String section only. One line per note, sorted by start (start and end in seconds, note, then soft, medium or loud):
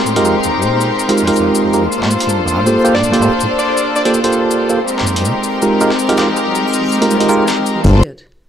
0.00 1.90 G#3 medium
0.00 1.90 C4 medium
0.00 1.90 D#4 medium
0.00 1.90 G4 medium
0.00 1.90 A#4 medium
1.92 4.86 A#3 medium
1.92 4.86 D4 medium
1.92 4.86 F4 medium
1.92 4.86 A4 medium
1.92 4.86 C5 medium
4.88 7.82 G#3 medium
4.88 7.82 C4 medium
4.88 7.82 D#4 medium
4.88 7.82 G4 medium
4.88 7.82 A#4 medium
7.84 8.04 A#3 loud
7.84 8.04 D4 medium
7.84 8.04 F4 medium
7.84 8.04 A4 medium
7.84 8.04 C5 loud